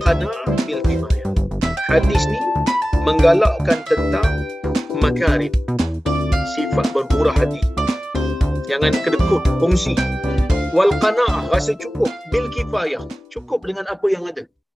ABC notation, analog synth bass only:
X:1
M:4/4
L:1/16
Q:"Swing 16ths" 1/4=115
K:Ddor
V:1 name="Analog synth bass" clef=bass
D,,2 z D,, z2 E,,2 z G,, G,,, G,,, E,,, z C,, ^C,, | D,,2 z D,, z2 D,,2 D,2 z D,, z2 D,,2 | D,,2 z D,, z2 B,,2 D,2 z B,, E,,2 D,,2- | D,,2 z D,, z2 D,,2 D,2 z D,, z2 D,,2 |
D,,2 z D,, z2 E,,2 C,2 z C,, C,,2 ^C,,2 | D,,2 z D,, z2 D,,2 D,2 z D,, z2 D,,2 | D,,2 z D,, z2 B,,2 D,2 z B,, E,,2 ^C,,2 |]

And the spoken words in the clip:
qana'ah bil kifayah. Hadis ni menggalakkan tentang makarim. Sifat bermurah hati. Jangan kedekut, kongsi. Wal qana'ah, rasa cukup. Bil kifayah, cukup dengan apa yang ada.